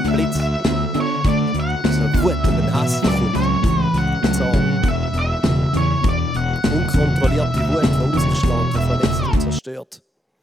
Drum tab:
HH |xxxxxxxx|xxxxxxxx|xxxxxxxx|xxxxxxxx|
SD |--o---o-|--o---o-|--o---o-|--o---o-|
BD |----o--o|o---o--o|o---o--o|o---o--o|